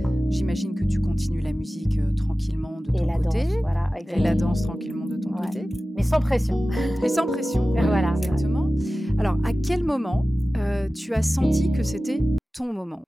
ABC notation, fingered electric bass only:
X:1
M:4/4
L:1/16
Q:1/4=58
K:C#dor
V:1 name="Fingered electric bass" clef=bass
B,,,2 z F,,,3 z G,,,3 z B,,, A,,,2 F,,, z | G,,,2 z4 z A,,,4 z2 B,,, C,,2 | C,,2 z G,,,3 z B,,,3 z D,, C,,2 z B,,, |]